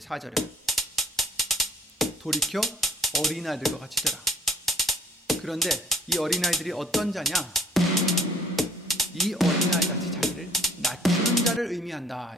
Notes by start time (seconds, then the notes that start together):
0.37 kick, closed hi-hat
0.69 closed hi-hat
0.78 closed hi-hat
0.98 closed hi-hat
1.19 closed hi-hat
1.39 closed hi-hat
1.51 closed hi-hat
1.60 closed hi-hat
2.01 kick, closed hi-hat
2.33 closed hi-hat
2.42 closed hi-hat
2.63 closed hi-hat
2.83 closed hi-hat
3.04 closed hi-hat
3.15 closed hi-hat
3.24 closed hi-hat
3.65 kick, closed hi-hat
3.97 closed hi-hat
4.07 closed hi-hat
4.27 closed hi-hat
4.48 closed hi-hat
4.68 closed hi-hat
4.79 closed hi-hat
4.89 closed hi-hat
5.30 kick, closed hi-hat
5.62 closed hi-hat
5.71 closed hi-hat
5.91 closed hi-hat
6.12 closed hi-hat
6.33 closed hi-hat
6.44 closed hi-hat
6.53 closed hi-hat
6.94 kick, closed hi-hat
7.26 closed hi-hat
7.35 closed hi-hat
7.56 closed hi-hat
7.76 snare, closed hi-hat
7.97 closed hi-hat
8.08 closed hi-hat
8.17 closed hi-hat
8.59 kick, closed hi-hat
8.90 closed hi-hat
9.00 closed hi-hat
9.20 closed hi-hat
9.41 snare, closed hi-hat
9.61 closed hi-hat
9.73 closed hi-hat
9.82 closed hi-hat
10.23 kick, closed hi-hat
10.55 closed hi-hat
10.64 closed hi-hat
10.85 closed hi-hat
11.05 snare, closed hi-hat
11.26 closed hi-hat
11.37 closed hi-hat
11.46 closed hi-hat